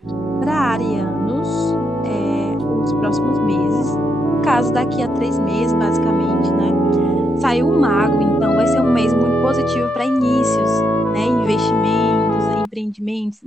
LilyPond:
<<
  \new Staff \with { instrumentName = "Cornet" } { \time 6/8 \key a \major \tempo 4. = 48 a'2. | b'4. fis'4. | a'2~ a'8 r8 | gis'4 e''8 d''4. |
cis''4 b'8 a'4 gis'8 | }
  \new Staff \with { instrumentName = "Flugelhorn" } { \time 6/8 \key a \major fis'8 e'8 d'8 cis'4. | fis'4. d'8 e'8 fis'8 | e'4. e'8 gis'8 a'8 | gis'4 r8 gis'4 r8 |
e'4. e'4. | }
  \new Staff \with { instrumentName = "Trombone section" } { \time 6/8 \key a \major cis'4. e'8 b8 cis'8 | d'4. d'4. | cis'8 b8 cis'2 | cis'4. b4 r8 |
a4. a4. | }
  \new Staff \with { instrumentName = "Trombone" } { \clef bass \time 6/8 \key a \major fis4. e4. | d8 cis8 d2 | e4. fis4 r8 | e8 d8 cis8 b,4 r8 |
e4. e4. | }
  \new Staff \with { instrumentName = "Tuba" } { \clef bass \time 6/8 \key a \major a,,2.~ | a,,2. | e,2.~ | e,2~ e,8 r8 |
a,,2. | }
>>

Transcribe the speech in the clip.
Para arianos, é, os próximos meses, no caso daqui a três meses, basicamente, né, saiu o mago. Então vai ser um mês muito positivo para inícios, né, investimentos, empreendimentos.